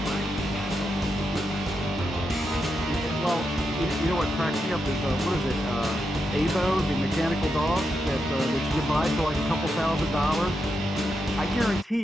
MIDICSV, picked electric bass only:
0, 0, Header, 1, 2, 480
1, 0, Start_track
1, 0, Key_signature, -2, "minor"
1, 0, Tempo, 320513
1, 1522, Time_signature, 4, 2, 24, 8
1, 17726, End_track
2, 0, Start_track
2, 0, Title_t, "Picked electric bass"
2, 0, Program_c, 0, 34
2, 82, Note_on_c, 0, 31, 95
2, 494, Note_off_c, 0, 31, 0
2, 567, Note_on_c, 0, 31, 93
2, 977, Note_off_c, 0, 31, 0
2, 1059, Note_on_c, 0, 31, 91
2, 1258, Note_off_c, 0, 31, 0
2, 1294, Note_on_c, 0, 31, 93
2, 1495, Note_off_c, 0, 31, 0
2, 1529, Note_on_c, 0, 31, 103
2, 1733, Note_off_c, 0, 31, 0
2, 1772, Note_on_c, 0, 31, 95
2, 1974, Note_off_c, 0, 31, 0
2, 2005, Note_on_c, 0, 31, 90
2, 2416, Note_off_c, 0, 31, 0
2, 2490, Note_on_c, 0, 31, 98
2, 2899, Note_off_c, 0, 31, 0
2, 2960, Note_on_c, 0, 29, 89
2, 3168, Note_off_c, 0, 29, 0
2, 3207, Note_on_c, 0, 29, 95
2, 3412, Note_off_c, 0, 29, 0
2, 3450, Note_on_c, 0, 39, 95
2, 3651, Note_off_c, 0, 39, 0
2, 3694, Note_on_c, 0, 39, 92
2, 3893, Note_off_c, 0, 39, 0
2, 3942, Note_on_c, 0, 39, 98
2, 4138, Note_off_c, 0, 39, 0
2, 4167, Note_on_c, 0, 39, 97
2, 4370, Note_off_c, 0, 39, 0
2, 4399, Note_on_c, 0, 39, 103
2, 4605, Note_off_c, 0, 39, 0
2, 4644, Note_on_c, 0, 39, 93
2, 4848, Note_off_c, 0, 39, 0
2, 4889, Note_on_c, 0, 46, 91
2, 5091, Note_off_c, 0, 46, 0
2, 5118, Note_on_c, 0, 38, 101
2, 5324, Note_off_c, 0, 38, 0
2, 5357, Note_on_c, 0, 38, 99
2, 5564, Note_off_c, 0, 38, 0
2, 5604, Note_on_c, 0, 38, 91
2, 5808, Note_off_c, 0, 38, 0
2, 5852, Note_on_c, 0, 38, 95
2, 6052, Note_off_c, 0, 38, 0
2, 6077, Note_on_c, 0, 38, 94
2, 6284, Note_off_c, 0, 38, 0
2, 6314, Note_on_c, 0, 38, 102
2, 6522, Note_off_c, 0, 38, 0
2, 6569, Note_on_c, 0, 38, 99
2, 6771, Note_off_c, 0, 38, 0
2, 6822, Note_on_c, 0, 45, 88
2, 7018, Note_off_c, 0, 45, 0
2, 7051, Note_on_c, 0, 31, 100
2, 7252, Note_off_c, 0, 31, 0
2, 7275, Note_on_c, 0, 31, 100
2, 7483, Note_off_c, 0, 31, 0
2, 7531, Note_on_c, 0, 31, 99
2, 7732, Note_off_c, 0, 31, 0
2, 7759, Note_on_c, 0, 31, 100
2, 7965, Note_off_c, 0, 31, 0
2, 7997, Note_on_c, 0, 31, 97
2, 8204, Note_off_c, 0, 31, 0
2, 8240, Note_on_c, 0, 31, 103
2, 8446, Note_off_c, 0, 31, 0
2, 8486, Note_on_c, 0, 31, 96
2, 8689, Note_off_c, 0, 31, 0
2, 8721, Note_on_c, 0, 38, 88
2, 8926, Note_off_c, 0, 38, 0
2, 8963, Note_on_c, 0, 31, 100
2, 9167, Note_off_c, 0, 31, 0
2, 9206, Note_on_c, 0, 31, 97
2, 9409, Note_off_c, 0, 31, 0
2, 9453, Note_on_c, 0, 31, 94
2, 9653, Note_off_c, 0, 31, 0
2, 9699, Note_on_c, 0, 31, 97
2, 9896, Note_off_c, 0, 31, 0
2, 9927, Note_on_c, 0, 31, 92
2, 10129, Note_off_c, 0, 31, 0
2, 10169, Note_on_c, 0, 31, 97
2, 10370, Note_off_c, 0, 31, 0
2, 10423, Note_on_c, 0, 31, 96
2, 10619, Note_off_c, 0, 31, 0
2, 10652, Note_on_c, 0, 38, 94
2, 10852, Note_off_c, 0, 38, 0
2, 10899, Note_on_c, 0, 31, 100
2, 11096, Note_off_c, 0, 31, 0
2, 11131, Note_on_c, 0, 39, 99
2, 11331, Note_off_c, 0, 39, 0
2, 11382, Note_on_c, 0, 39, 93
2, 11577, Note_off_c, 0, 39, 0
2, 11617, Note_on_c, 0, 39, 98
2, 11815, Note_off_c, 0, 39, 0
2, 11847, Note_on_c, 0, 39, 93
2, 12049, Note_off_c, 0, 39, 0
2, 12078, Note_on_c, 0, 39, 98
2, 12284, Note_off_c, 0, 39, 0
2, 12324, Note_on_c, 0, 39, 94
2, 12527, Note_off_c, 0, 39, 0
2, 12556, Note_on_c, 0, 46, 90
2, 12762, Note_off_c, 0, 46, 0
2, 12802, Note_on_c, 0, 38, 98
2, 13006, Note_off_c, 0, 38, 0
2, 13041, Note_on_c, 0, 38, 105
2, 13245, Note_off_c, 0, 38, 0
2, 13267, Note_on_c, 0, 38, 97
2, 13477, Note_off_c, 0, 38, 0
2, 13510, Note_on_c, 0, 38, 98
2, 13718, Note_off_c, 0, 38, 0
2, 13756, Note_on_c, 0, 38, 93
2, 13962, Note_off_c, 0, 38, 0
2, 13995, Note_on_c, 0, 38, 100
2, 14202, Note_off_c, 0, 38, 0
2, 14218, Note_on_c, 0, 38, 90
2, 14431, Note_off_c, 0, 38, 0
2, 14459, Note_on_c, 0, 45, 97
2, 14672, Note_off_c, 0, 45, 0
2, 14695, Note_on_c, 0, 31, 93
2, 14910, Note_off_c, 0, 31, 0
2, 14964, Note_on_c, 0, 31, 104
2, 15167, Note_off_c, 0, 31, 0
2, 15190, Note_on_c, 0, 31, 95
2, 15398, Note_off_c, 0, 31, 0
2, 15429, Note_on_c, 0, 31, 98
2, 15637, Note_off_c, 0, 31, 0
2, 15688, Note_on_c, 0, 31, 97
2, 15888, Note_off_c, 0, 31, 0
2, 15926, Note_on_c, 0, 31, 104
2, 16127, Note_off_c, 0, 31, 0
2, 16156, Note_on_c, 0, 31, 96
2, 16362, Note_off_c, 0, 31, 0
2, 16404, Note_on_c, 0, 38, 89
2, 16606, Note_off_c, 0, 38, 0
2, 16637, Note_on_c, 0, 31, 99
2, 16842, Note_off_c, 0, 31, 0
2, 16879, Note_on_c, 0, 31, 96
2, 17083, Note_off_c, 0, 31, 0
2, 17123, Note_on_c, 0, 31, 97
2, 17325, Note_off_c, 0, 31, 0
2, 17361, Note_on_c, 0, 31, 96
2, 17564, Note_off_c, 0, 31, 0
2, 17605, Note_on_c, 0, 31, 88
2, 17726, Note_off_c, 0, 31, 0
2, 17726, End_track
0, 0, End_of_file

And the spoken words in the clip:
bypass all this schooling? it, it- well, you know, you know what cracks me up is uh, what is it? Uh, Aibo, the mechanical dog that uh, that you can buy for like a couple thousand dollars. I guarantee